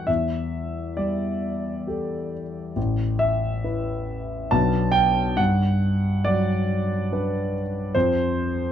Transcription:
0.00 0.11 G3 soft
0.00 0.10 F#4 soft
0.00 0.10 A4 soft
0.00 0.10 G5 medium
0.07 2.72 E2 soft
0.07 0.97 E5 medium
0.97 2.41 G3 soft
0.97 2.31 D5 medium
1.87 2.72 G4 soft
1.87 2.72 A4 soft
2.76 4.47 A1 soft
3.19 4.50 E5 medium
3.64 4.47 E4 soft
3.64 4.47 B4 soft
4.51 5.36 B1 soft
4.51 5.34 F#3 soft
4.51 5.35 B3 soft
4.51 5.35 D4 soft
4.51 5.35 B4 soft
4.51 4.94 A5 medium
4.92 5.37 G5 medium
5.37 7.90 G2 soft
5.37 6.24 F#5 medium
6.25 7.62 F#3 soft
6.25 7.53 D5 medium
7.12 7.91 D4 soft
7.12 7.92 B4 soft
7.95 8.72 F2 soft
7.95 8.72 C5 medium

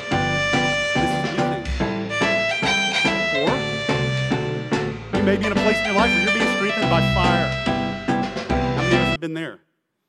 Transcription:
0.00 1.66 D5 loud
0.11 0.79 G1 loud
0.11 0.34 D3 medium
0.11 0.34 F3 medium
0.11 0.34 B3 medium
0.11 0.34 D4 medium
0.11 0.35 G4 medium
0.11 kick soft
0.11 ride medium
0.53 0.65 D3 medium
0.53 0.65 F3 medium
0.53 0.66 B3 medium
0.53 0.66 D4 medium
0.53 0.66 G4 medium
0.53 kick soft
0.53 snare medium
0.53 hi-hat pedal medium
0.53 ride medium
0.95 1.63 D2 medium
0.95 1.18 D3 medium
0.95 1.18 F3 medium
0.95 1.18 B3 medium
0.95 1.18 D4 medium
0.95 1.19 G4 medium
0.95 snare soft
1.10 snare medium
1.24 snare medium
1.38 1.50 D3 medium
1.38 1.50 F3 medium
1.38 1.50 B3 medium
1.38 1.50 D4 medium
1.38 1.50 G4 medium
1.38 snare medium
1.38 hi-hat pedal medium
1.65 kick medium
1.65 crash medium
1.80 2.47 A1 medium
1.80 2.02 E3 medium
1.80 2.02 G3 medium
1.80 2.02 C4 medium
1.80 2.03 E4 medium
1.80 2.03 A4 medium
2.10 2.25 D5 medium
2.21 2.33 E3 medium
2.21 2.33 G3 medium
2.21 2.33 C4 medium
2.21 2.33 E4 medium
2.21 2.34 A4 medium
2.21 2.52 E5 loud
2.21 kick soft
2.21 snare medium
2.21 hi-hat pedal soft
2.21 ride medium
2.49 2.63 G5 loud
2.49 ride medium
2.62 3.31 E2 medium
2.62 2.85 E3 medium
2.62 2.85 G3 medium
2.62 2.86 C4 medium
2.62 2.86 E4 medium
2.62 2.86 A4 medium
2.62 2.90 G5 loud
2.62 kick soft
2.62 ride medium
2.93 3.09 G5 loud
3.04 3.17 E3 medium
3.04 3.17 G3 medium
3.04 3.17 C4 medium
3.04 3.17 E4 medium
3.04 3.17 A4 medium
3.04 3.36 E5 loud
3.04 kick soft
3.04 snare medium
3.04 hi-hat pedal medium
3.04 ride medium
3.35 3.50 C5 medium
3.47 3.81 A1 medium
3.47 3.69 D3 medium
3.47 3.70 A3 medium
3.47 3.70 C4 medium
3.47 3.70 F#4 medium
3.47 3.70 A4 medium
3.47 4.73 D5 medium
3.47 kick soft
3.47 ride medium
3.89 4.25 C2 medium
3.89 4.01 D3 medium
3.89 4.01 A3 medium
3.89 4.01 C4 medium
3.89 4.01 F#4 medium
3.89 4.01 A4 medium
3.89 kick soft
3.89 snare medium
3.89 hi-hat pedal medium
3.89 ride medium
4.17 ride medium
4.31 4.67 B1 medium
4.31 4.53 D3 medium
4.31 4.54 A3 medium
4.31 4.54 C4 medium
4.31 4.54 F#4 medium
4.31 4.54 A4 medium
4.31 kick soft
4.31 ride medium
4.71 5.09 A1 medium
4.71 4.84 D3 medium
4.71 4.84 A3 medium
4.71 4.84 C4 medium
4.71 4.85 F#4 medium
4.71 4.85 A4 medium
4.71 kick soft
4.71 snare medium
4.71 hi-hat pedal medium
4.71 ride medium
5.13 5.82 G1 medium
5.13 5.36 G3 medium
5.13 5.37 B3 medium
5.13 5.37 D4 medium
5.13 5.37 A4 medium
5.13 kick soft
5.13 ride medium
5.43 5.49 D5 medium
5.43 ride soft
5.55 5.68 G3 medium
5.55 5.68 B3 medium
5.55 5.68 D4 medium
5.55 5.68 A4 medium
5.55 5.86 E5 medium
5.55 kick soft
5.55 snare medium
5.55 hi-hat pedal medium
5.55 ride medium
5.84 5.98 G5 loud
5.84 ride soft
5.98 6.65 D2 medium
5.98 6.21 G3 medium
5.98 6.21 B3 medium
5.98 6.21 D4 medium
5.98 6.21 A4 medium
5.98 6.29 G5 loud
5.98 kick soft
5.98 ride medium
6.27 6.71 D5 loud
6.40 6.52 G3 medium
6.40 6.52 B3 medium
6.40 6.52 D4 medium
6.40 6.52 A4 medium
6.40 kick soft
6.40 snare medium
6.40 hi-hat pedal medium
6.40 ride medium
6.69 8.36 E5 loud
6.81 7.49 C2 medium
6.81 7.04 C3 medium
6.81 7.05 G3 medium
6.81 7.05 B3 medium
6.81 7.05 E4 medium
6.81 7.05 G4 medium
6.81 kick soft
6.81 ride medium
7.10 kick medium
7.24 7.36 C3 medium
7.24 7.36 G3 medium
7.24 7.36 B3 medium
7.24 7.36 E4 medium
7.24 7.36 G4 medium
7.24 snare medium
7.24 hi-hat pedal medium
7.24 ride medium
7.52 ride soft
7.66 8.33 G1 medium
7.66 7.89 C3 medium
7.66 7.89 G3 medium
7.66 7.89 B3 medium
7.66 7.89 E4 medium
7.66 7.89 G4 medium
7.66 kick soft
7.66 ride medium
8.08 8.20 C3 medium
8.08 8.20 G3 medium
8.08 8.20 B3 medium
8.08 8.20 E4 medium
8.08 8.20 G4 medium
8.08 hi-hat pedal medium
8.22 snare medium
8.36 snare medium
8.49 9.16 C2 medium
8.49 8.72 C3 medium
8.49 8.74 E3 medium
8.49 8.75 G3 medium
8.49 8.72 G3 medium
8.49 8.75 B3 medium
8.49 8.73 B3 medium
8.49 8.75 C4 medium
8.49 8.75 E4 medium
8.49 8.73 E4 medium
8.49 8.73 G4 medium
8.49 kick medium
8.49 crash medium
8.77 8.95 D5 medium
8.77 snare medium
8.91 9.04 C3 medium
8.91 9.16 E3 medium
8.91 9.16 G3 medium
8.91 9.04 G3 medium
8.91 9.16 B3 medium
8.91 9.04 B3 medium
8.91 9.16 C4 medium
8.91 9.16 E4 medium
8.91 9.04 E4 medium
8.91 9.05 G4 medium
8.91 9.16 E5 loud
8.91 kick soft
8.91 snare medium
8.91 hi-hat pedal medium
8.91 ride medium

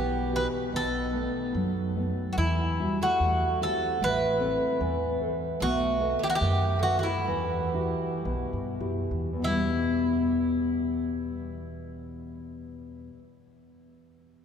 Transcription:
0.00 0.45 B1 medium
0.00 0.71 B2 medium
0.00 0.29 B3 medium
0.00 0.16 E4 soft
0.00 0.17 G4 medium
0.00 0.35 G4 medium
0.00 0.16 F#5 soft
0.33 0.65 E3 soft
0.33 0.47 D#4 medium
0.33 0.65 F#4 soft
0.33 0.65 G4 soft
0.33 0.46 B4 medium
0.73 1.26 B1 medium
0.73 1.52 B2 medium
0.73 1.94 A4 loud
0.77 1.94 D#4 medium
1.13 1.79 A3 soft
1.13 1.80 B3 soft
1.13 1.80 D#4 soft
1.54 2.09 F#2 medium
1.54 2.36 F#3 medium
1.96 2.29 A3 soft
1.96 2.30 B3 soft
1.96 2.30 D#4 soft
2.33 2.39 A3 soft
2.33 2.37 F#4 medium
2.37 2.91 E2 medium
2.37 3.18 E3 medium
2.37 2.97 G3 medium
2.37 2.96 E4 medium
2.80 3.45 G3 soft
2.80 3.45 E4 soft
2.80 3.45 F#4 soft
3.02 3.58 A3 medium
3.02 3.58 F#4 medium
3.20 3.72 E2 medium
3.62 3.99 C4 medium
3.62 3.93 E4 soft
3.62 3.94 F#4 soft
3.62 3.94 G4 medium
3.62 4.03 A4 medium
4.01 4.53 A1 medium
4.01 4.79 A3 medium
4.01 5.18 E4 medium
4.01 5.19 B4 loud
4.39 5.05 C4 medium
4.39 5.05 A4 soft
4.39 5.04 B4 soft
4.80 5.33 E2 medium
4.80 5.58 E3 medium
5.21 5.53 A4 soft
5.21 5.54 B4 soft
5.21 5.54 C5 medium
5.60 6.14 B1 loud
5.60 6.17 A3 medium
5.60 6.01 B3 medium
5.60 6.23 F#4 loud
6.01 6.67 A4 soft
6.01 6.67 B4 soft
6.01 6.67 D#5 medium
6.19 6.27 B3 medium
6.23 6.34 A3 medium
6.23 6.29 G4 medium
6.30 6.35 F#4 loud
6.34 6.80 B3 medium
6.34 6.82 G4 loud
6.41 6.98 F#2 loud
6.41 7.25 D#3 medium
6.79 6.95 A3 medium
6.79 6.98 F#4 medium
6.83 7.19 A4 medium
6.83 7.19 B4 soft
6.83 7.19 D#5 medium
6.97 8.76 G3 medium
6.97 7.00 A3 soft
6.97 7.06 F#4 medium
7.03 8.77 E4 medium
7.27 7.92 E2 medium
7.27 8.23 E3 medium
7.74 8.60 E4 soft
7.74 8.60 F#4 soft
7.74 8.61 G4 medium
8.24 8.43 B1 medium
8.24 9.33 B2 medium
8.53 8.79 G2 medium
8.80 9.08 F#2 medium
8.80 9.30 E4 soft
8.80 9.30 F#4 soft
8.80 9.30 G4 medium
9.11 9.40 E2 medium
9.33 13.07 E2 medium
9.39 13.16 E2 medium
9.39 13.13 B2 soft
9.44 13.18 G3 medium
9.44 13.19 G3 soft
9.44 13.18 E4 medium
9.52 13.26 B3 medium

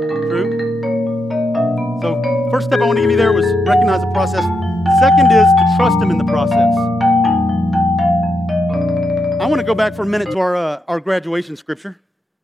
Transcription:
0.00 0.11 D#4 medium
0.00 0.09 A#4 medium
0.09 0.58 A#2 medium
0.09 1.50 G#3 soft
0.09 1.50 C#4 medium
0.09 0.16 A#4 medium
0.16 0.22 A#4 medium
0.22 0.30 A#4 medium
0.30 0.38 A#4 medium
0.35 0.82 A#3 medium
0.35 0.45 A#4 medium
0.45 0.52 A#4 medium
0.52 0.56 A#4 medium
0.59 1.06 A#2 medium
0.59 0.82 A#4 medium
0.83 1.29 A#3 medium
0.83 1.29 C#5 loud
1.07 1.53 A#2 medium
1.31 1.53 A#3 medium
1.31 1.53 D#5 loud
1.55 2.00 B2 medium
1.55 2.93 F#3 medium
1.55 2.93 D4 medium
1.55 2.00 E5 loud
1.78 2.23 B3 medium
2.02 2.46 B2 medium
2.02 2.24 D5 loud
2.24 2.71 B3 medium
2.24 2.70 C#5 loud
2.47 2.94 B2 medium
2.72 2.95 B3 medium
2.72 2.80 G#4 loud
2.80 2.88 G#4 medium
2.88 2.96 G#4 medium
2.95 3.42 F#2 medium
2.95 4.33 A3 medium
2.95 4.34 E4 medium
2.95 3.03 G#4 medium
3.03 3.10 G#4 medium
3.10 3.18 G#4 medium
3.18 3.65 F#3 medium
3.18 3.25 G#4 medium
3.25 3.33 G#4 medium
3.33 3.40 G#4 medium
3.43 3.90 F#2 medium
3.43 3.66 A4 medium
3.66 4.13 F#3 medium
3.66 4.12 F#5 loud
3.91 4.37 F#2 medium
4.15 4.37 F#3 medium
4.15 4.37 G#5 loud
4.38 4.85 F2 medium
4.38 5.77 A3 medium
4.38 5.77 F4 medium
4.38 4.84 A5 loud
4.62 5.07 F3 medium
4.86 5.32 F2 medium
4.86 4.91 G5 loud
4.91 4.98 G5 loud
4.98 5.05 G5 loud
5.05 5.56 F3 medium
5.05 5.12 G5 loud
5.12 5.19 G5 loud
5.19 5.25 G5 medium
5.25 5.32 G5 loud
5.32 5.79 F2 medium
5.32 5.40 G5 loud
5.40 5.47 G5 loud
5.47 5.54 G5 loud
5.57 5.80 F3 medium
5.57 5.80 A5 loud
5.79 6.27 A#2 medium
5.79 7.20 G3 medium
5.79 7.20 D4 medium
5.79 6.26 A#5 loud
6.05 6.50 A#3 medium
6.28 6.76 A#2 medium
6.28 6.51 D5 loud
6.51 7.00 A#3 medium
6.51 6.98 F5 loud
6.77 7.23 A#2 medium
7.01 7.24 A#3 medium
7.01 7.24 G5 loud
7.25 7.72 F2 medium
7.25 8.70 G3 medium
7.25 8.70 D#4 medium
7.25 7.72 G#5 loud
7.49 7.97 F3 medium
7.73 8.22 F2 medium
7.73 7.97 G5 loud
7.99 8.48 F3 medium
7.99 8.46 F5 loud
8.24 8.72 F2 medium
8.49 8.73 F3 medium
8.49 8.73 D#5 loud
8.69 10.19 A#2 medium
8.69 10.20 C4 medium
8.69 10.20 D4 medium
8.74 8.81 D5 medium
8.81 8.89 D5 medium
8.89 8.97 D5 medium
8.97 9.03 D5 medium
9.03 9.10 D5 medium
9.10 9.17 D5 medium
9.17 9.24 D5 medium
9.24 9.32 D5 medium
9.32 9.40 D5 medium
9.40 9.47 D5 medium
10.26 10.34 C3 medium
10.26 10.34 D#4 medium
10.26 10.34 C5 medium

